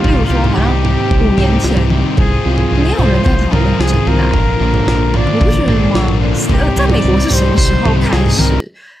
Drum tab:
SD |------------o---|------------o---|----o-------o---|------------o---|
T2 |----------o---o-|----------o---o-|-------oo-o-----|----------o---o-|
FT |o--o--o---o--o--|o--o--o---o--o--|o--o--o---o--o--|o--o--o---o--o--|
BD |o-------o-------|o-------o-------|o-------o-------|o-------o-------|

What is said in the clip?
例如说，好像五年前没有人在讨论真奶，你不觉得吗？呃，在美国是什么时候开始？